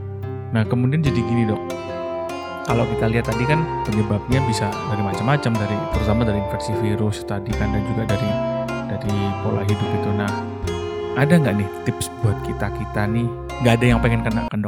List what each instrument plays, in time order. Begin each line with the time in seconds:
Already playing: upright bass G2, nylon-string guitar G3
0.23 nylon-string guitar C3
0.65 nylon-string guitar G3
1.03 upright bass F2, nylon-string guitar F3, accordion G#3, bouzouki C4
1.67 accordion C4, bouzouki E4
1.88 nylon-string guitar F3 G#4 C5
2.29 accordion C#4, bouzouki F4
2.69 upright bass C2, nylon-string guitar C3, accordion F4, bouzouki G#4
3.24 accordion G#4, bouzouki C5
3.32 accordion G4, bouzouki A#4
3.49 nylon-string guitar G#3 C4 F4
3.85 accordion G4, bouzouki A#4
3.90 accordion F4, bouzouki G#4
4.30 upright bass G2, nylon-string guitar G3, accordion F4, bouzouki A4
4.71 accordion E4, bouzouki G4
5.11 nylon-string guitar F3 G4 B4, accordion D4, bouzouki F4
5.53 accordion C4, bouzouki E4
5.91 upright bass D2, nylon-string guitar D3, accordion B3, bouzouki D4
6.72 nylon-string guitar F4 G4 B4
7.50 upright bass C2, nylon-string guitar C3, accordion G3, bouzouki C4
8.09 accordion C4, bouzouki E4
8.27 nylon-string guitar C3 A#3 E5
8.68 accordion C#4, bouzouki F4
9.04 upright bass G2, nylon-string guitar G3, accordion E4
9.09 bouzouki G4
9.67 accordion F4, bouzouki G#4
9.83 nylon-string guitar A#3 C4 E5
10.28 accordion G4, bouzouki A#4
10.63 upright bass F2, nylon-string guitar F3
10.67 accordion F4, bouzouki G#4
11.44 nylon-string guitar C4 F4 G#4
12.23 upright bass C2, nylon-string guitar C3
13.06 nylon-string guitar F4 G#4 C5
13.49 accordion C#4, bouzouki F4
13.89 upright bass A#1, nylon-string guitar A#3
14.31 accordion C4, bouzouki D#4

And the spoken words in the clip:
Nah kemudian jadi gini dok, kalau kita lihat tadi kan penyebabnya bisa dari macam-macam, dari terutama dari infeksi virus tadi kan dan juga dari dari pola hidup itu. Nah ada nggak nih tips buat kita kita nih, nggak ada yang pengen kena kan